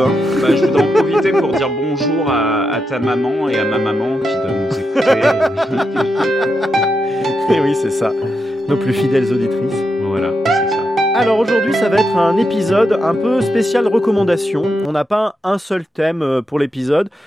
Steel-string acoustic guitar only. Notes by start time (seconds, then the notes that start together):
0.05 A2 E3 G3 C#4 G4
0.50 C#4
0.78 A2 G4
1.26 C#4
1.53 E2 G#4
2.00 D4
2.27 E2 G#4
2.73 D4
3.02 A2 G4
3.47 C#4
3.73 A2 G4
4.21 C#4
4.48 A2 G4
5.22 A2
5.71 G3
5.98 A2 G4
6.46 C#4
6.76 A2 G4
7.21 C#4
7.48 A2 G4
8.22 A2
8.69 G3
8.97 A2 G4
9.42 C#4
9.71 A2 G4
10.17 C#4
10.46 A2 G4
11.19 A2
11.68 G3
11.95 A2 G4
12.42 C#4
12.68 A2 G4
13.13 C#4
13.40 A2 G4
14.18 A2
14.63 G3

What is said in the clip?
Hein. bah, je voudrais en profiter pour dire bonjour à, à ta maman et à ma maman qui doivent nous écouter. oui, c'est ça. Nos plus fidèles auditrices. voilà, c'est ça. Alors aujourd'hui, ça va être un épisode un peu spécial recommandation. On n'a pas un seul thème euh, pour l'épisode,